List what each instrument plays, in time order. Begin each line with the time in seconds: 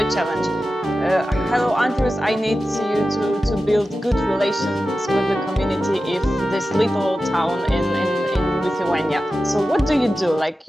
Already playing: tuba D2, flugelhorn F#4, trumpet A4
0.12 euphonium D3 F#3, flugelhorn F#4, trumpet A#4, snare
0.24 snare
0.34 tuba A1, euphonium D3 F#3, snare
0.48 snare
0.60 euphonium D3 F#3, flugelhorn F#4, trumpet A4, snare
0.82 tuba D2, euphonium D3 F#3, flugelhorn D4, trumpet G4, snare
1.08 euphonium D3 F#3, snare
1.13 flugelhorn D4, trumpet F#4
1.21 snare
1.31 tuba A1, euphonium D3 F#3, flugelhorn F#4, trumpet A4, kick
1.45 snare
1.56 euphonium D3 F#3, flugelhorn D4, trumpet F#4, snare
1.67 snare
1.77 euphonium D3 F#3, flugelhorn D4, trumpet G4, snare
1.89 snare
1.97 tuba G1, euphonium D3 A#3, kick
2.25 euphonium D3 A#3, trumpet F#4, snare
2.29 flugelhorn D4
2.35 snare
2.46 tuba D2, euphonium D3 A#3, trumpet G4, snare
2.52 flugelhorn D4
2.59 snare
2.73 euphonium D3 A#3, snare
2.94 tuba G1, euphonium D3 A#3, snare
3.21 euphonium D3 A#3, snare
3.33 snare
3.43 tuba D2, euphonium D3 A#3, kick
3.56 snare
3.68 euphonium D3 A#3, snare
3.79 snare
3.90 euphonium D3 A#3, snare
4.02 snare
4.10 tuba C2, euphonium D#3 C4, flugelhorn D#4, trumpet A4, kick
4.37 euphonium D#3 C4, flugelhorn G4, trumpet A#4, snare
4.50 snare
4.58 tuba G2, euphonium D#3 C4, snare
4.75 snare
4.85 euphonium D#3 C4, flugelhorn F#4, trumpet A4, snare
5.07 tuba C2, euphonium D#3 C4, flugelhorn D#4, trumpet G4, snare
5.33 euphonium D#3 C4, flugelhorn D4, trumpet F#4
5.46 snare
5.54 tuba G2, euphonium D#3 C4, flugelhorn D#4, kick
5.58 trumpet A4
5.70 snare
5.79 euphonium D#3 C4, flugelhorn G4, trumpet A#4, snare
5.92 flugelhorn A4, trumpet C5, snare
6.01 euphonium D#3 C4, snare
6.11 flugelhorn G4, trumpet A#4, snare
6.22 tuba C2, euphonium D#3 C4, flugelhorn G4, trumpet C5, kick
6.37 flugelhorn G4, trumpet A#4, snare
6.49 euphonium D#3 C4, snare
6.62 snare
6.70 tuba G2, euphonium D#3 C4, flugelhorn D#4, trumpet A4, snare
6.84 flugelhorn D#4, trumpet G4, snare
6.97 euphonium D#3 C4, snare
7.18 tuba C2, euphonium D#3 C4, flugelhorn D#4, trumpet A4, snare
7.33 snare
7.45 euphonium D#3 C4, flugelhorn G4, trumpet A#4, snare
7.58 snare
7.67 tuba G2, euphonium D#3 C4, flugelhorn G4, trumpet C5, kick
7.81 snare
7.93 euphonium D#3 C4, snare
8.04 snare
8.14 euphonium D#3 C4, snare
8.26 snare
8.34 tuba D2, euphonium F#3 D4, trumpet A4, kick
8.39 flugelhorn F#4
8.60 euphonium F#3 D4, trumpet A#4, snare
8.64 flugelhorn F#4
8.73 snare
8.83 tuba A1, euphonium F#3 D4, snare
8.96 snare
9.08 euphonium F#3 D4, trumpet A4, snare
9.12 flugelhorn F#4
9.30 tuba D2, euphonium F#3 D4, flugelhorn D4, trumpet G4, snare
9.57 euphonium F#3 D4, flugelhorn D4, trumpet F#4, snare
9.68 snare
9.79 tuba A1, euphonium F#3 D4, flugelhorn F#4, trumpet A4, kick
9.91 snare
10.03 euphonium F#3 D4, flugelhorn D4, trumpet F#4, snare
10.15 snare
10.25 euphonium F#3 D4, flugelhorn D4, trumpet G4, snare
10.37 snare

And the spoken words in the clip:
a challenge uh, hello Andrus. I need you to to build good relations with the community if this little town in in in lithuania. So what do you do? Like